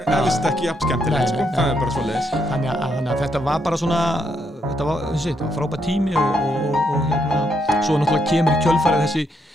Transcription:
<<
  \new Staff \with { instrumentName = "Grand piano" } { \time 2/4 \key des \major \tempo 4 = 79 f''16 ges''16 aes''8 c'''16 aes''16 ges''16 ges''16 | f''16 bes''16 aes''16 ges''16 f''16 ees''16 f''16 ees''16 | des''2~ | des''4 r4 |
\key aes \major <aes'' c'''>16 <f'' aes''>8 <g'' bes''>8 <f'' aes''>16 <f'' aes''>16 <ees'' g''>16 | <ees'' aes''>8 <f'' aes''>16 <ees'' g''>16 <ees'' aes''>16 <g'' bes''>16 <f'' aes''>8 | }
  \new Staff \with { instrumentName = "Grand piano" } { \clef bass \time 2/4 \key des \major <aes,, aes,>8 <ges aes c'>8 <ees,, ees,>8 <ges aes c'>8 | <des, des>8 <f aes des'>8 <aes,, aes,>8 <ges aes c'>8 | <des, des>8 <f aes des'>8 <aes,, aes,>8 <f aes des'>8 | <des, des>8 <c, c>8 <aes,, aes,>8 <bes,, bes,>8 |
\key aes \major aes,8 <ees aes c'>8 ees,8 <ees aes c'>8 | aes,8 <ees aes c'>8 ees,8 <ees aes c'>8 | }
>>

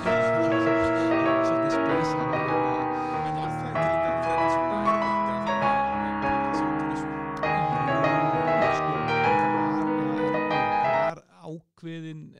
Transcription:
<<
  \new Staff \with { instrumentName = "Grand piano" } { \time 3/4 \key gis \minor \tempo 4 = 98 << { r2. | r2. | r2. | r2. |
r2. | r4. b'16 dis''16 \tuplet 3/2 { g''8 gis''8 ais''8 } | } \\ { <ais' e''>8. <e' cis''>16 <ais' e''>8. <g' dis''>16 <e' cis''>8. <cis' ais'>16 | <dis' b'>8. <g' dis''>16 <b' gis''>4 r4 | <gis' e''>8. <b' gis''>16 <e'' b''>8. <e'' cis'''>16 <e'' b''>8. <cis'' ais''>16 | <cis'' gis''>4 <cis'' gis''>4. r8 |
<gis' dis''>8. <e' cis''>16 <gis' dis''>8. <gis' e''>16 <g' dis''>8. <ais' g''>16 | <b' gis''>2 <gis' dis''>8 <gis' e''>8 | } >> }
  \new Staff \with { instrumentName = "Grand piano" } { \clef bass \time 3/4 \key gis \minor ais,8 e8 ais8 e4. | dis,8 b,8 dis8 b8 dis,8 ais,8 | e,8 b,8 e8 gis4. | cis,8 gis,8 cis8 dis4. |
dis,8 b,8 dis8 b8 dis,8 ais,8 | gis,8 dis8 b2 | }
>>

